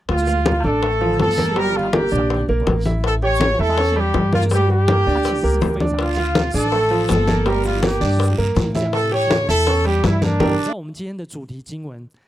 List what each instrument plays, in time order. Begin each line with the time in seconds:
0.09 upright bass D2, horn section F4, high bongo, high conga
0.27 grand piano F4 F5, high bongo, high conga
0.46 high bongo, high conga
0.64 upright bass A1, grand piano D4 D5, horn section A4, high conga
0.82 grand piano A3 A4, high bongo, high conga
1.01 grand piano F3 F4, high bongo, high conga
1.20 upright bass G1, horn section A4, high bongo, low bongo, high conga
1.38 grand piano A#3 A#4, high bongo, high conga
1.56 grand piano G3 G4, horn section A#4, high bongo, high conga
1.75 horn section F4, high bongo, high conga
1.93 grand piano A#3 A#4, horn section G4, high bongo, high conga
2.11 upright bass A#1, grand piano D4 D5, high bongo, high conga
2.30 high bongo, high conga
2.49 upright bass A#1, grand piano A#3 A#4, high conga
2.67 upright bass A1, high bongo, low bongo, high conga
2.85 grand piano E4 E5, high bongo, high conga
3.04 horn section A4, high bongo, high conga
3.22 grand piano G4 G5, horn section C#5, high bongo, high conga
3.41 high bongo, high conga
3.59 upright bass E2, grand piano E4 E5, horn section A4, high conga
3.77 grand piano C#4 C#5, high bongo, high conga
3.96 grand piano G3 G4, horn section G4, high bongo, high conga
4.14 upright bass G2, high bongo, low bongo, high conga
4.33 grand piano A#3 A#4, horn section F4, high bongo, high conga
4.51 grand piano G3 G4, horn section G4, high bongo, high conga
4.70 horn section G4, high bongo, high conga
4.88 grand piano A#3 A#4, high bongo, high conga
5.07 upright bass D2, grand piano D4 D5, high bongo, high conga
5.25 high bongo, high conga
5.43 upright bass C#2, grand piano A#3 A#4, high conga
5.62 upright bass D2, high bongo, low bongo, high conga
5.80 grand piano D4 D5, high bongo, high conga
5.99 horn section F4, high bongo, high conga, long guiro
6.17 grand piano F4 F5, high bongo, high conga
6.35 high bongo, high conga, short guiro
6.54 upright bass A1, grand piano D4 D5, horn section A4, high conga, short guiro
6.72 grand piano A3 A4, high bongo, high conga, long guiro
6.91 grand piano F3 F4, high bongo, high conga
7.09 upright bass G1, horn section A4, high bongo, low bongo, high conga, short guiro
7.27 grand piano A#3 A#4, high bongo, high conga, short guiro
7.46 grand piano G3 G4, horn section A#4, high bongo, high conga, long guiro
7.64 horn section F4, high bongo, high conga
7.83 grand piano A#3 A#4, horn section G4, high bongo, high conga, short guiro
8.01 upright bass G2, grand piano D4 D5, high bongo, high conga, short guiro
8.19 high bongo, high conga, long guiro
8.38 upright bass G2, grand piano A#3 A#4, high conga
8.56 upright bass A2, high bongo, low bongo, high conga, short guiro
8.75 grand piano E4 E5, high bongo, high conga, short guiro
8.93 horn section A4, high bongo, high conga, long guiro
9.12 grand piano G4 G5, horn section C#5, high bongo, high conga
9.30 high bongo, high conga, short guiro
9.49 upright bass E2, grand piano E4 E5, horn section A4, high conga, short guiro
9.66 grand piano C#4 C#5, high bongo, high conga, long guiro
9.85 grand piano G3 G4, horn section G4, high bongo, high conga
10.04 upright bass G2, horn section E4, high bongo, low bongo, high conga, short guiro
10.22 grand piano A#3 A#4, horn section D4, high bongo, high conga, short guiro
10.40 upright bass G1, grand piano D4 G4 A#4, high bongo, high conga, long guiro